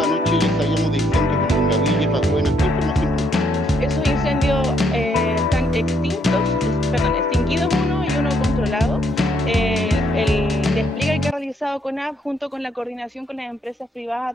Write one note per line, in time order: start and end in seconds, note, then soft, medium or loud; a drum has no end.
0.00 1.49 B3 medium
0.00 1.50 D4 medium
0.00 1.51 E4 medium
0.00 1.13 E4 soft
0.00 2.61 G4 medium
0.00 1.13 B4 medium
0.00 closed hi-hat medium
0.05 1.12 G3 soft
0.05 1.13 D4 soft
0.26 1.09 A1 medium
0.26 closed hi-hat soft
0.41 snare loud
0.41 closed hi-hat medium
0.62 closed hi-hat soft
0.77 closed hi-hat medium
0.99 closed hi-hat medium
1.12 1.43 F#1 medium
1.12 1.49 A2 medium
1.12 1.49 D3 medium
1.12 1.49 G3 medium
1.12 1.50 D4 medium
1.12 1.49 E4 medium
1.12 1.47 B4 loud
1.12 kick medium
1.12 closed hi-hat medium
1.49 1.87 G1 medium
1.49 2.59 G3 soft
1.49 2.46 B3 medium
1.49 2.47 D4 medium
1.49 2.59 D4 soft
1.49 2.59 E4 soft
1.49 2.47 E4 medium
1.49 2.47 A4 medium
1.49 2.59 B4 soft
1.49 kick medium
1.49 closed hi-hat medium
1.72 closed hi-hat soft
1.86 2.16 A1 medium
1.86 snare medium
1.86 closed hi-hat medium
2.23 2.52 G1 medium
2.23 closed hi-hat medium
2.23 mid tom medium
2.45 closed hi-hat soft
2.45 floor tom medium
2.59 2.89 D2 medium
2.59 3.36 D3 medium
2.59 3.30 A3 medium
2.59 3.32 C#4 medium
2.59 3.33 F#4 medium
2.59 3.33 A4 medium
2.59 kick loud
2.59 closed hi-hat medium
2.81 closed hi-hat soft
2.96 3.25 D2 medium
2.96 kick medium
2.96 closed hi-hat medium
3.18 closed hi-hat soft
3.32 3.62 E2 medium
3.32 4.03 A3 medium
3.32 4.05 C#4 medium
3.32 4.06 F#4 medium
3.32 4.07 A4 medium
3.32 snare loud
3.32 closed hi-hat medium
3.54 closed hi-hat soft
3.69 3.98 D2 medium
3.69 kick medium
3.69 closed hi-hat medium
3.91 closed hi-hat medium
4.05 4.35 C#2 medium
4.05 5.15 A3 medium
4.05 5.16 C#4 medium
4.05 5.15 F#4 medium
4.05 5.14 A4 medium
4.05 kick medium
4.05 closed hi-hat medium
4.41 5.01 D2 medium
4.41 kick medium
4.41 closed hi-hat medium
4.64 closed hi-hat medium
4.78 snare loud
4.78 closed hi-hat medium
5.14 5.45 E2 medium
5.14 6.26 E3 medium
5.14 6.23 G3 medium
5.14 6.26 D4 medium
5.14 6.25 E4 medium
5.14 6.25 B4 medium
5.14 closed hi-hat medium
5.37 closed hi-hat soft
5.52 6.11 E2 medium
5.52 kick loud
5.52 closed hi-hat medium
5.73 closed hi-hat soft
5.88 closed hi-hat medium
6.10 closed hi-hat soft
6.24 6.54 B1 medium
6.24 6.96 G3 medium
6.24 6.98 D4 medium
6.24 6.98 E4 medium
6.24 7.00 B4 medium
6.24 snare loud
6.24 closed hi-hat medium
6.46 closed hi-hat soft
6.61 7.09 D2 medium
6.61 closed hi-hat medium
6.83 closed hi-hat medium
6.97 8.08 G3 medium
6.97 8.08 D4 medium
6.97 8.07 E4 medium
6.97 8.09 B4 medium
6.97 kick medium
6.97 closed hi-hat medium
7.34 7.64 E2 medium
7.34 kick medium
7.34 closed hi-hat medium
7.57 closed hi-hat medium
7.71 8.01 D2 medium
7.71 snare loud
7.71 closed hi-hat medium
8.07 8.67 D2 medium
8.07 9.16 D3 medium
8.07 9.17 A3 medium
8.07 9.18 C#4 medium
8.07 9.20 F#4 medium
8.07 closed hi-hat medium
8.31 closed hi-hat soft
8.44 kick loud
8.44 closed hi-hat medium
8.66 closed hi-hat soft
8.81 9.10 D2 loud
8.81 kick medium
8.81 closed hi-hat medium
9.03 closed hi-hat soft
9.17 9.47 D2 loud
9.17 9.89 D3 medium
9.17 9.91 A3 medium
9.17 9.91 C#4 medium
9.17 9.96 F#4 medium
9.17 snare loud
9.17 closed hi-hat medium
9.39 closed hi-hat soft
9.54 9.84 F#2 medium
9.54 kick medium
9.54 closed hi-hat medium
9.76 closed hi-hat medium
9.89 10.20 E2 medium
9.89 11.31 D3 medium
9.89 11.31 A3 medium
9.89 kick medium
9.89 closed hi-hat medium
9.94 11.31 C#4 medium
9.94 11.31 F#4 medium
10.27 10.86 D2 medium
10.27 kick medium
10.27 closed hi-hat medium
10.50 closed hi-hat medium
10.64 snare loud
10.64 closed hi-hat medium
11.01 11.30 F#1 medium
11.01 closed hi-hat medium
11.23 closed hi-hat soft